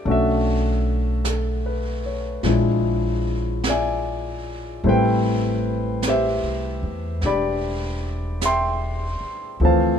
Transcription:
0.00 0.12 D5 medium
0.05 2.40 B1 medium
0.05 2.44 A3 soft
0.05 2.44 C#4 soft
0.05 2.44 D4 soft
0.05 2.45 F#4 medium
0.05 brush sweep soft
0.10 1.25 A4 soft
0.10 3.67 E5 medium
1.25 2.01 A4 soft
1.25 brush sweep soft
1.25 snare soft
1.25 hi-hat pedal soft
1.66 2.28 B4 soft
2.06 2.67 C#5 soft
2.43 4.79 A#1 medium
2.43 4.83 F3 soft
2.43 4.83 G#3 soft
2.43 4.84 D4 soft
2.43 brush sweep soft
2.43 snare soft
2.47 4.84 E4 soft
3.64 brush sweep soft
3.64 snare soft
3.64 hi-hat pedal soft
3.69 4.82 D5 soft
3.69 4.82 E5 soft
3.69 4.83 G#5 medium
4.83 6.39 A1 medium
4.83 9.60 G3 soft
4.83 9.60 A3 soft
4.83 9.61 C4 soft
4.83 9.61 E4 medium
4.83 6.06 C5 medium
4.83 brush sweep soft
4.88 7.20 B4 medium
4.88 6.09 G5 medium
6.02 brush sweep soft
6.02 snare soft
6.02 hi-hat pedal soft
6.08 7.24 G4 medium
6.08 8.40 C5 medium
6.08 7.21 E5 medium
6.42 6.79 C2 soft
6.83 7.19 E2 medium
7.21 9.16 E1 medium
7.21 brush sweep soft
7.21 snare soft
7.25 9.62 D4 soft
7.25 9.58 G4 medium
7.25 8.47 D5 medium
7.25 9.58 B5 medium
8.41 9.58 E5 medium
8.41 brush sweep soft
8.41 snare soft
8.41 hi-hat pedal soft
8.45 9.58 G5 soft
8.45 9.58 C6 medium
9.21 muted upright bass stroke soft
9.60 9.98 D2 medium
9.60 9.98 E3 soft
9.60 9.98 F3 soft
9.60 9.98 A3 soft
9.60 9.98 C4 soft
9.60 brush sweep soft
9.65 9.98 C5 medium
9.65 9.98 F5 medium
9.65 9.98 A5 medium

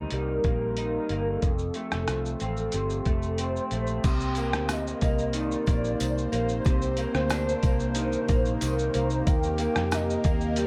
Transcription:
0.00 1.43 C3 medium
0.00 0.11 G3 medium
0.00 0.44 A#3 medium
0.00 0.77 D#4 medium
0.10 0.38 C2 medium
0.10 1.50 G3 medium
0.10 0.58 A#4 loud
0.10 closed hi-hat medium
0.44 0.97 A#1 medium
0.44 1.10 A#3 medium
0.44 kick medium
0.44 closed hi-hat soft
0.60 0.76 A#4 loud
0.77 1.50 D#4 medium
0.77 1.29 A#4 loud
0.77 closed hi-hat medium
1.09 1.36 G1 medium
1.09 1.50 A#3 medium
1.09 closed hi-hat soft
1.27 3.38 A4 loud
1.42 1.69 F1 loud
1.42 4.05 F2 medium
1.42 kick medium
1.42 closed hi-hat medium
1.42 shaker medium
1.58 shaker medium
1.74 3.05 A3 medium
1.74 closed hi-hat soft
1.74 shaker soft
1.91 2.05 F1 medium
1.91 cross-stick medium
1.91 shaker soft
2.08 2.34 C2 medium
2.08 4.11 F3 soft
2.08 cross-stick loud
2.08 closed hi-hat medium
2.08 shaker medium
2.25 shaker soft
2.40 2.67 A1 medium
2.40 3.40 C4 medium
2.40 closed hi-hat medium
2.40 shaker medium
2.57 shaker soft
2.72 3.00 G1 medium
2.72 4.03 C3 medium
2.72 closed hi-hat medium
2.72 shaker medium
2.90 shaker medium
3.05 3.59 F1 medium
3.05 3.71 A3 medium
3.05 kick medium
3.05 closed hi-hat soft
3.05 shaker soft
3.22 shaker soft
3.38 4.41 C4 medium
3.38 4.06 C5 medium
3.38 closed hi-hat medium
3.38 shaker medium
3.56 shaker soft
3.71 3.98 A#1 medium
3.71 4.11 A3 medium
3.71 closed hi-hat soft
3.71 shaker soft
3.87 shaker soft
4.04 4.53 C2 loud
4.04 10.66 C3 medium
4.04 6.64 C3 medium
4.04 10.66 A#3 medium
4.04 10.66 A#4 medium
4.04 9.23 C5 medium
4.04 4.72 G5 medium
4.04 kick medium
4.04 closed hi-hat medium
4.04 crash medium
4.04 tambourine medium
4.04 shaker medium
4.20 shaker medium
4.35 5.02 A#3 medium
4.35 closed hi-hat medium
4.35 tambourine soft
4.35 shaker medium
4.53 4.93 D2 medium
4.53 cross-stick medium
4.53 shaker soft
4.69 5.36 D#5 loud
4.69 cross-stick loud
4.69 closed hi-hat medium
4.69 tambourine medium
4.69 shaker medium
4.87 shaker medium
5.01 5.55 C2 medium
5.01 5.67 A#3 medium
5.01 kick medium
5.01 closed hi-hat medium
5.01 tambourine soft
5.01 shaker medium
5.18 shaker soft
5.33 7.34 D#3 medium
5.33 6.36 D5 loud
5.33 closed hi-hat medium
5.33 tambourine soft
5.33 shaker medium
5.51 shaker medium
5.66 5.94 A#1 medium
5.66 6.32 A#3 medium
5.66 kick medium
5.66 closed hi-hat medium
5.66 tambourine soft
5.66 shaker soft
5.84 shaker soft
6.00 6.27 C2 medium
6.00 closed hi-hat medium
6.00 tambourine medium
6.00 shaker medium
6.18 shaker soft
6.32 6.59 A#1 medium
6.32 6.98 A#3 medium
6.32 6.99 C5 loud
6.32 closed hi-hat medium
6.32 tambourine soft
6.32 shaker medium
6.49 shaker medium
6.65 7.05 C2 loud
6.65 9.27 C3 medium
6.65 kick loud
6.65 closed hi-hat medium
6.65 tambourine medium
6.65 shaker medium
6.82 shaker medium
6.97 7.63 A#3 medium
6.97 8.58 C5 loud
6.97 closed hi-hat medium
6.97 tambourine soft
6.97 shaker soft
7.14 7.54 D2 medium
7.14 cross-stick medium
7.14 shaker soft
7.30 10.66 D4 medium
7.30 cross-stick loud
7.30 closed hi-hat medium
7.30 tambourine medium
7.30 shaker medium
7.49 shaker medium
7.63 8.16 C2 loud
7.63 8.29 A#3 medium
7.63 kick medium
7.63 closed hi-hat medium
7.63 tambourine soft
7.63 shaker medium
7.80 shaker soft
7.95 8.61 D#3 medium
7.95 closed hi-hat medium
7.95 tambourine soft
7.95 shaker medium
8.12 shaker medium
8.28 8.55 A#1 loud
8.28 8.94 A#3 medium
8.28 kick medium
8.28 closed hi-hat soft
8.28 tambourine soft
8.28 shaker soft
8.45 shaker soft
8.61 8.88 C2 medium
8.61 10.57 D#3 medium
8.61 9.28 C5 loud
8.61 closed hi-hat medium
8.61 tambourine medium
8.61 shaker medium
8.79 shaker medium
8.94 9.21 C2 medium
8.94 9.59 A#3 medium
8.94 closed hi-hat medium
8.94 tambourine soft
8.94 shaker medium
9.10 shaker medium
9.27 9.66 D#2 loud
9.27 10.66 G4 medium
9.27 9.94 G5 loud
9.27 kick loud
9.27 closed hi-hat medium
9.27 tambourine medium
9.27 shaker medium
9.43 shaker medium
9.58 10.25 A#3 medium
9.58 closed hi-hat medium
9.58 tambourine soft
9.58 shaker medium
9.76 10.16 F2 medium
9.76 cross-stick medium
9.76 shaker soft
9.91 10.57 D#5 loud
9.91 cross-stick loud
9.91 closed hi-hat medium
9.91 tambourine medium
9.91 shaker medium
10.10 shaker medium
10.24 10.66 D#2 medium
10.24 10.66 A#3 medium
10.24 kick medium
10.24 closed hi-hat medium
10.24 tambourine soft
10.24 shaker medium
10.41 shaker soft
10.56 10.66 G3 medium
10.56 10.66 D5 loud
10.56 closed hi-hat medium
10.56 tambourine soft
10.56 shaker loud

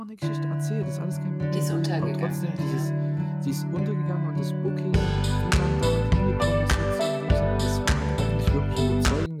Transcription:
0.22 1.39 D3 medium
0.22 1.68 E4 medium
0.81 1.98 F#3 soft
1.11 2.28 D4 soft
1.40 2.57 D3 medium
1.69 2.57 E4 soft
1.99 3.16 F#3 medium
2.28 3.46 D4 soft
2.58 3.75 D3 medium
2.58 4.05 E4 medium
3.17 4.34 F#3 medium
3.46 4.65 D4 soft
3.76 7.26 D3 medium
4.06 4.95 E4 medium
4.35 4.94 F#3 medium
4.65 5.83 D4 soft
4.92 5.43 G1 loud
4.92 6.12 G3 medium
4.92 5.00 A#3 medium
4.92 5.22 B3 medium
4.92 7.25 G4 medium
4.92 7.26 A4 medium
4.92 7.30 A4 medium
4.92 kick loud
4.92 crash medium
4.96 7.27 B3 medium
4.96 7.27 D5 medium
5.23 5.52 B3 medium
5.23 7.28 B3 medium
5.23 tambourine medium
5.53 5.77 D2 medium
5.53 6.40 B3 medium
5.53 6.12 D4 medium
5.53 kick loud
5.53 clap medium
5.82 6.07 A1 medium
5.82 8.17 D4 medium
5.82 6.41 A4 medium
5.82 6.43 B4 medium
5.82 tambourine medium
6.12 6.36 G1 medium
6.12 7.29 G3 medium
6.12 6.71 D4 medium
6.12 kick loud
6.40 6.90 G1 medium
6.40 6.70 B3 medium
6.40 7.00 A4 medium
6.40 7.01 D5 loud
6.40 tambourine medium
6.71 7.58 B3 medium
6.71 7.88 D4 medium
6.71 kick loud
6.71 clap loud
6.99 8.18 A4 medium
6.99 7.30 E5 medium
6.99 tambourine medium
7.28 7.78 G1 loud
7.28 8.47 G3 medium
7.28 8.73 B3 medium
7.28 7.58 B3 medium
7.28 8.73 G4 medium
7.28 9.26 A4 medium
7.28 8.74 A4 medium
7.28 9.26 D5 medium
7.28 kick medium
7.32 8.75 E5 medium
7.59 7.88 B3 medium
7.59 9.26 B3 medium
7.59 tambourine medium
7.88 8.13 D2 medium
7.88 8.75 B3 medium
7.88 8.47 D4 medium
7.88 kick loud
7.88 clap loud
8.18 8.42 A1 medium
8.18 9.26 D4 medium
8.18 8.76 A4 medium
8.18 tambourine medium
8.47 8.71 G1 medium
8.47 9.26 G3 medium
8.47 9.06 D4 medium
8.47 kick loud
8.76 9.25 G1 medium
8.76 9.26 B3 medium
8.76 9.05 B3 medium
8.76 9.26 G4 soft
8.76 9.26 A4 medium
8.76 9.26 A4 soft
8.76 9.26 E5 medium
8.76 tambourine medium
9.06 9.26 B3 medium
9.06 9.26 D4 medium
9.06 kick medium
9.06 clap loud

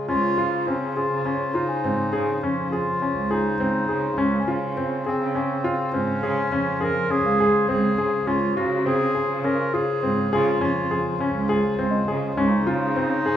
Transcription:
0.08 0.36 C#2 medium
0.08 13.36 C#3 medium
0.08 0.33 C#4 medium
0.08 0.69 F4 loud
0.08 13.36 F4 medium
0.08 13.36 C5 medium
0.38 1.08 C#3 medium
0.38 0.62 F4 medium
0.67 0.91 C4 medium
0.67 0.98 C#4 medium
0.67 1.40 A#5 soft
0.96 1.55 F4 medium
0.96 1.21 G#4 medium
1.12 1.38 C#3 medium
1.25 1.50 C#4 medium
1.54 2.42 D#4 medium
1.54 1.79 F4 medium
1.69 2.41 G#5 medium
1.84 1.98 G#2 medium
1.84 2.08 C4 medium
2.13 2.40 C#3 medium
2.13 2.37 G#4 medium
2.42 3.12 F2 medium
2.42 2.72 C#4 medium
2.42 2.67 C#4 medium
2.70 3.33 F4 medium
2.70 2.96 G#4 medium
3.02 3.26 C#4 medium
3.16 3.56 C#2 medium
3.31 4.19 D#4 medium
3.31 3.54 G#4 medium
3.59 3.86 C#2 medium
3.59 3.84 C4 medium
3.88 4.15 C#3 medium
3.88 4.13 G#4 medium
4.18 4.45 C#2 medium
4.18 4.42 C#4 medium
4.18 4.76 C#4 medium
4.40 5.12 G#5 soft
4.47 5.17 C#3 medium
4.47 4.71 F4 medium
4.77 5.01 C4 medium
5.06 5.95 C4 medium
5.06 5.30 G#4 medium
5.20 5.47 C#3 medium
5.35 5.59 C#4 medium
5.64 5.88 F4 medium
5.93 6.07 G#2 medium
5.93 6.18 C4 medium
5.93 6.85 C#4 loud
6.21 6.49 C#3 medium
6.21 6.47 G#4 medium
6.52 7.21 F2 medium
6.52 6.76 C#4 medium
6.81 7.05 G#4 medium
6.81 7.12 A#4 loud
7.10 7.34 C#4 medium
7.10 7.69 G#4 loud
7.24 7.65 C#2 medium
7.24 7.99 F5 soft
7.40 7.64 G#4 medium
7.69 7.96 C#2 medium
7.69 7.93 C4 medium
7.69 8.29 G#4 medium
7.98 8.25 C#3 medium
7.98 8.22 G#4 medium
8.26 8.54 C#2 medium
8.26 8.51 C#4 medium
8.26 8.55 F4 loud
8.55 9.25 C#3 medium
8.55 8.81 F4 medium
8.55 8.84 F#4 medium
8.86 9.10 C4 medium
8.86 9.46 G#4 loud
9.15 9.39 G#4 medium
9.30 9.57 C#3 medium
9.44 9.68 C#4 medium
9.44 9.75 A#4 medium
9.74 9.98 F4 medium
9.74 10.33 G#4 loud
10.03 10.17 G#2 medium
10.03 10.27 C4 medium
10.32 10.59 C#3 medium
10.32 10.61 F4 medium
10.32 10.57 G#4 medium
10.61 11.31 F2 medium
10.61 10.85 C#4 medium
10.61 11.05 F4 medium
10.91 11.15 G#4 medium
11.20 11.44 C#4 medium
11.20 11.50 C#4 medium
11.34 11.75 C#2 medium
11.49 12.10 F4 medium
11.49 11.73 G#4 medium
11.78 12.05 C#2 medium
11.78 12.03 C4 medium
11.91 12.63 D#5 medium
12.07 12.34 C#3 medium
12.07 12.32 G#4 medium
12.37 12.64 C#2 medium
12.37 12.61 C#4 medium
12.37 13.36 D#4 loud
12.66 13.36 C#3 medium
12.66 12.91 F4 medium
12.96 13.20 C4 medium
13.26 13.36 G#4 medium

